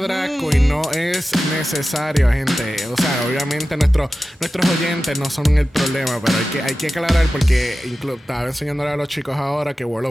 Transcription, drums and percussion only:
0.52 kick, closed hi-hat
0.84 closed hi-hat
0.93 closed hi-hat
1.14 open hi-hat
1.34 snare, closed hi-hat
1.75 closed hi-hat
1.86 closed hi-hat
1.96 closed hi-hat
2.16 kick, closed hi-hat
2.48 snare, closed hi-hat
2.58 closed hi-hat
2.78 open hi-hat
2.99 snare, closed hi-hat
3.40 closed hi-hat
3.51 closed hi-hat
3.60 closed hi-hat
3.81 kick, closed hi-hat
4.12 closed hi-hat
4.22 closed hi-hat
4.43 open hi-hat
4.63 snare, closed hi-hat
5.04 closed hi-hat
5.15 closed hi-hat
5.25 closed hi-hat
5.45 kick, closed hi-hat
5.77 snare, closed hi-hat
5.86 closed hi-hat
6.07 open hi-hat
6.27 snare, closed hi-hat
6.69 closed hi-hat
6.80 closed hi-hat
6.89 closed hi-hat
7.10 kick, snare
7.41 kick, crash

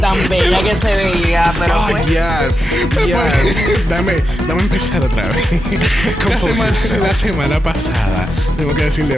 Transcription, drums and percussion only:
0.09 closed hi-hat
0.19 open hi-hat
0.30 closed hi-hat
0.40 kick, clap, closed hi-hat
0.51 closed hi-hat
0.61 open hi-hat
0.72 closed hi-hat
0.82 kick, snare, closed hi-hat
0.93 snare, closed hi-hat
1.03 open hi-hat
1.09 closed hi-hat
1.14 snare, closed hi-hat
1.24 kick, snare, clap, closed hi-hat
1.35 closed hi-hat
1.45 snare, open hi-hat
1.56 snare, closed hi-hat
1.66 kick, closed hi-hat
1.77 closed hi-hat
1.87 open hi-hat
1.98 closed hi-hat
2.08 kick, clap, closed hi-hat
2.19 closed hi-hat
2.29 open hi-hat
2.40 closed hi-hat
2.50 kick, closed hi-hat
2.61 closed hi-hat
2.71 open hi-hat
2.76 closed hi-hat
2.82 closed hi-hat
2.92 kick, clap, closed hi-hat
3.03 closed hi-hat
3.13 open hi-hat
3.24 closed hi-hat
3.34 kick, closed hi-hat
3.45 closed hi-hat
3.55 open hi-hat
3.66 closed hi-hat
3.76 kick, clap, closed hi-hat
3.87 closed hi-hat
3.97 open hi-hat
4.08 closed hi-hat
4.18 kick, closed hi-hat
4.29 closed hi-hat
4.39 open hi-hat
4.44 closed hi-hat
4.49 closed hi-hat
4.60 kick, clap, closed hi-hat
4.70 closed hi-hat
4.81 open hi-hat
4.91 closed hi-hat
5.02 kick, closed hi-hat
5.12 closed hi-hat
5.23 open hi-hat
5.33 closed hi-hat
5.44 kick, clap, closed hi-hat
5.54 closed hi-hat
5.65 open hi-hat
5.75 closed hi-hat
5.86 kick, closed hi-hat
5.96 closed hi-hat
6.07 open hi-hat
6.12 closed hi-hat
6.17 closed hi-hat
6.28 kick, clap, closed hi-hat
6.38 closed hi-hat
6.49 open hi-hat
6.59 closed hi-hat
6.70 kick, closed hi-hat
6.80 closed hi-hat
6.91 open hi-hat
7.01 closed hi-hat
7.12 kick, clap, closed hi-hat
7.22 closed hi-hat
7.33 open hi-hat
7.43 closed hi-hat
7.54 kick, closed hi-hat
7.64 closed hi-hat
7.75 open hi-hat
7.80 closed hi-hat
7.85 closed hi-hat
7.96 kick, clap, closed hi-hat
8.06 closed hi-hat
8.17 open hi-hat
8.27 closed hi-hat
8.38 kick, closed hi-hat
8.48 closed hi-hat
8.59 open hi-hat
8.69 closed hi-hat
8.80 kick, clap, closed hi-hat
8.90 closed hi-hat
9.01 open hi-hat

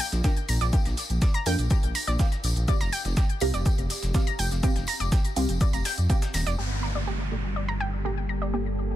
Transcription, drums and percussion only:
0.00 snare, shaker
0.12 snare, closed hi-hat, tambourine
0.24 kick, snare, closed hi-hat, tambourine, shaker
0.37 closed hi-hat
0.49 open hi-hat, tambourine, shaker
0.61 snare, closed hi-hat, tambourine
0.73 kick, closed hi-hat, tambourine, shaker
0.85 snare, closed hi-hat, tambourine
0.97 snare, open hi-hat, tambourine, shaker
1.10 closed hi-hat, tambourine
1.22 kick, snare, closed hi-hat, tambourine, shaker
1.34 closed hi-hat
1.46 open hi-hat, tambourine, shaker
1.58 closed hi-hat, tambourine
1.70 kick, closed hi-hat, tambourine, shaker
1.83 closed hi-hat
1.95 open hi-hat, tambourine
2.07 closed hi-hat, tambourine
2.19 kick, snare, closed hi-hat, tambourine, shaker
2.32 snare, closed hi-hat
2.44 open hi-hat, tambourine, shaker
2.56 closed hi-hat, tambourine
2.68 kick, closed hi-hat, tambourine, shaker
2.80 snare, closed hi-hat, tambourine
2.93 open hi-hat, tambourine, shaker
3.04 snare, closed hi-hat, tambourine
3.17 kick, snare, closed hi-hat, tambourine, shaker
3.29 closed hi-hat
3.40 open hi-hat, tambourine, shaker
3.54 closed hi-hat, tambourine
3.65 kick, closed hi-hat, tambourine, shaker
3.78 closed hi-hat
3.90 snare, open hi-hat, tambourine, shaker
4.03 snare, closed hi-hat, tambourine
4.14 kick, snare, closed hi-hat, tambourine, shaker
4.27 closed hi-hat
4.39 open hi-hat, tambourine, shaker
4.51 snare, closed hi-hat, tambourine
4.63 kick, closed hi-hat, tambourine, shaker
4.76 snare, closed hi-hat, tambourine
4.87 snare, open hi-hat, tambourine, shaker
5.00 closed hi-hat, tambourine
5.12 kick, snare, closed hi-hat, tambourine, shaker
5.24 closed hi-hat, tambourine
5.36 open hi-hat, tambourine, shaker
5.49 closed hi-hat, tambourine
5.61 kick, closed hi-hat, tambourine, shaker
5.73 closed hi-hat, tambourine
5.85 snare, open hi-hat, tambourine, shaker
5.98 closed hi-hat, tambourine
6.10 kick, closed hi-hat, tambourine, shaker
6.22 snare, closed hi-hat, shaker
6.34 snare, open hi-hat, tambourine, shaker
6.47 snare, closed hi-hat, tambourine

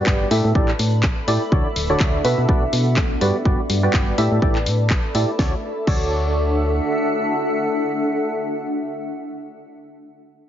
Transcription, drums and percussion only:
0.06 kick, clap
0.31 open hi-hat
0.55 kick
0.68 clap
0.79 open hi-hat
1.03 kick, clap
1.28 open hi-hat
1.52 kick
1.76 open hi-hat
2.00 kick, clap
2.25 open hi-hat
2.49 kick
2.73 open hi-hat
2.97 kick, clap
3.21 open hi-hat
3.45 kick
3.70 open hi-hat
3.93 kick, clap
4.18 open hi-hat
4.42 kick
4.55 clap
4.66 open hi-hat
4.90 kick, clap
5.15 open hi-hat
5.39 kick, snare
5.87 kick, crash

